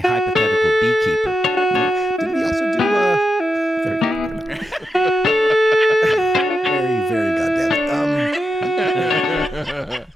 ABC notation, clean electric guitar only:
X:1
M:4/4
L:1/16
Q:"Swing 16ths" 1/4=98
K:Dlyd
V:1 name="Clean electric guitar"
z2 [DAc] z6 [DAc] z [DAc] z4 | z2 [B,EG] z6 z [B,EG] z4 z | z2 [DAc] z6 [DAc] z [DAc] z4 | z2 [DAc] z8 [DAc] [DAc] z3 |]